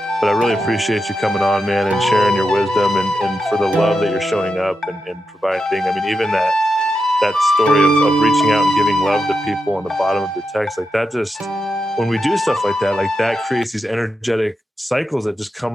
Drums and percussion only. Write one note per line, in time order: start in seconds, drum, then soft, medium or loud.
0.44 high woodblock soft
1.93 high woodblock medium
3.40 high woodblock medium
4.83 high woodblock medium
6.25 high woodblock medium
7.67 high woodblock medium
8.40 low woodblock medium
9.14 high woodblock medium
9.90 high woodblock medium
9.90 low woodblock medium
10.67 high woodblock medium
12.18 high woodblock soft